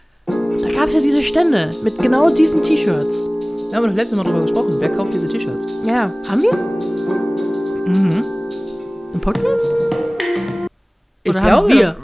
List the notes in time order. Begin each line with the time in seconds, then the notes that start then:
0.27 F3 A#3 D4 G#4, shaker
0.59 shaker
0.74 shaker
0.87 shaker
1.15 shaker
1.31 shaker
1.43 shaker
1.72 shaker
1.87 shaker
1.98 F3 A#3 D4 G#4, shaker
2.28 shaker
2.44 shaker
2.54 F3 A#3 D4, shaker
2.58 G#4
2.85 shaker
3.01 shaker
3.13 shaker
3.41 shaker
3.58 shaker
3.70 shaker
3.98 shaker
4.14 shaker
4.25 F3 A#3 D4 G#4, shaker
4.55 shaker
4.71 shaker
4.81 F3 A#3 D4 G4, shaker
5.11 shaker
5.27 shaker
5.40 shaker
5.68 shaker
5.84 shaker
5.96 shaker
6.24 shaker
6.40 shaker
6.51 F3 A#3 D4 G4, shaker
6.81 shaker
6.97 shaker
7.07 F3 A#3 D4, shaker
7.11 G4
7.37 shaker
7.53 shaker
7.66 shaker
7.94 shaker
8.11 shaker
8.23 shaker
8.51 shaker
8.67 shaker
9.35 C2 A#4, kick, shaker
9.63 G1, shaker
9.80 A#1, shaker
9.92 kick, djembe tone, shaker
10.20 F4, finger snap, shaker
10.36 C2, djembe slap, shaker
10.48 kick, shaker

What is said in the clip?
Da gab es ja diese Stände mit genau diesen T-Shirts. Da haben wir doch letztes Mal drüber gesprochen. Wer kauft diese T-Shirts? Ja, haben wir? Mhm. Im Podcast? Ich Oder glaube, haben wir?